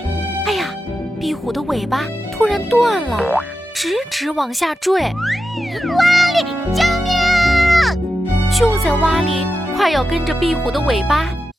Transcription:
<<
  \new Staff \with { instrumentName = "Violin section" } { \time 6/8 \key a \mixolydian \tempo 4. = 73 g''4. r4. | r8 e''8 fis''8 e''8. d''16 e''8 | d''2~ d''8 r8 | \key a \major r2 a''16 fis''16 e''8 |
fis''2 r4 | fis''8. cis'''16 b''8 a''8. gis''16 fis''8 | e''4. gis''4 r8 | }
  \new Staff \with { instrumentName = "Trumpet" } { \time 6/8 \key a \mixolydian r2. | r2. | r2. | \key a \major r2 fis'16 d'16 cis'8 |
cis'2 r4 | d'8. a'16 gis'8 fis'8. e'16 d'8 | b4. e'4 r8 | }
  \new Staff \with { instrumentName = "Nylon-string guitar" } { \time 6/8 \key a \mixolydian <e, b, e g b e'>16 <e g b e'>16 <e g b e'>8 <e g b e'>8 <e, b, e g b e'>16 <e g b e'>16 <e g b e'>8 <e g b e'>8 | <a, e g cis' e'>16 <g cis' e'>16 <e g cis' e'>8 <e g cis' e'>8 <a, e g cis' e'>16 <g cis' e'>16 <e g cis' e'>8 <e g cis' e'>8 | r2. | \key a \major <a, e b cis' e'>4 <e b cis' e'>8 <a, e b cis' e'>4 <b cis' e'>8 |
<fis, cis fis a cis' fis'>4 <fis a cis' fis'>8 <fis, cis fis a cis' fis'>4 <fis a cis' fis'>8 | <fis b d' fis'>4 <fis b d' fis'>8 <fis b d' fis'>4 <b d' fis'>8 | <e, b, e gis b e'>4 <e gis b e'>8 <e, b, e gis b e'>4 <e gis b e'>8 | }
  \new Staff \with { instrumentName = "Upright bass" } { \clef bass \time 6/8 \key a \mixolydian e,4. b,,4 b,,8 | a,,4. e,4 e,8 | r2. | \key a \major a,,4. e,4. |
fis,,4. cis,4. | fis,,4. fis,4. | e,,4. b,,4. | }
>>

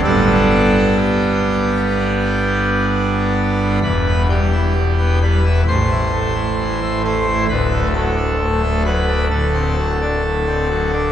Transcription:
<<
  \new Staff \with { instrumentName = "Pipe organ" } { \time 4/4 \key g \major \tempo 4 = 65 a'4 g'2 r4 | b'8 g'4 b'8 c''4. c''8 | b'8 a'4 b'8 a'2 | }
  \new Staff \with { instrumentName = "Pipe organ" } { \clef bass \time 4/4 \key g \major << { <g, g b d'>1 | e,16 b16 g16 e'16 b,16 b16 g16 e'16 a,16 e'16 a16 e'16 e16 e'16 a16 e'16 | d,16 a16 fis16 d'16 a,16 a16 fis16 d'16 d,16 c'16 fis16 d'16 a,16 c'16 fis16 d'16 | } \\ { g,,1 | e,,2 a,,2 | d,,2 d,,2 | } >> }
>>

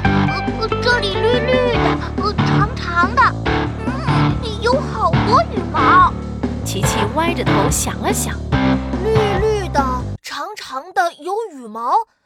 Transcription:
<<
  \new Staff \with { instrumentName = "Electric slide guitar" } { \time 4/4 \key g \major \tempo 4 = 142 g''8 g''8 r8 a'8 d''8 a'8 d''8 d''8 | r1 | r1 | r1 |
r1 | r1 | }
  \new Staff \with { instrumentName = "Overdriven electric guitar" } { \clef bass \time 4/4 \key g \major <g, d g>8 r2. r8 | <d, a, d>8 r4 <d, a, d>8 r2 | <d, a, d>8 r4 <d, a, d>8 r2 | <d, a, d>8 r4 <d, a, d>8 r2 |
<d, a, d>8 r4 <d, a, d>8 r2 | <c g c'>8 r4 <c g c'>8 r2 | }
  \new Staff \with { instrumentName = "Picked electric bass" } { \clef bass \time 4/4 \key g \major g,,8 g,,8 g,,8 g,,8 g,,8 g,,8 d,8 g,,8 | d,,8 d,,8 d,,8 fis,,8 d,,4 d,,8 a,,8 | d,,8 d,,8 c,4 d,,8 d,,8 d,8 d,,8 | d,,8 d,,8 d,,8 fis,,8 d,,4 d,,8 a,,8 |
d,,8 d,,8 c,4 d,,8 d,,8 d,8 d,,8 | c,8 c,8 c,8 e,,8 c,4 c,8 g,,8 | }
  \new DrumStaff \with { instrumentName = "Drums" } \drummode { \time 4/4 <cymc bd>8 cymc8 <cymc sn>8 cymc8 cymc8 cymc8 sn8 sn16 sn16 | <hho bd>16 sn16 hho8 <hho sn>8 hho8 <hho bd>8 hho8 <hho sn>8 hho8 | <hho bd>8 hho8 <hho sn>8 hho8 <hho bd>8 hho8 <hho sn>8 hho8 | <hho bd>8 hho8 <hho sn>8 hho8 <hho bd>8 hho8 <hho sn>8 hho8 |
<hho bd>8 hho8 <hho sn>8 hho8 <hho bd>8 hho8 <hho sn>8 hho8 | <cymc bd>8 hho8 <hho sn>8 hho8 <hho bd>8 hho8 <hho sn>8 hho8 | }
>>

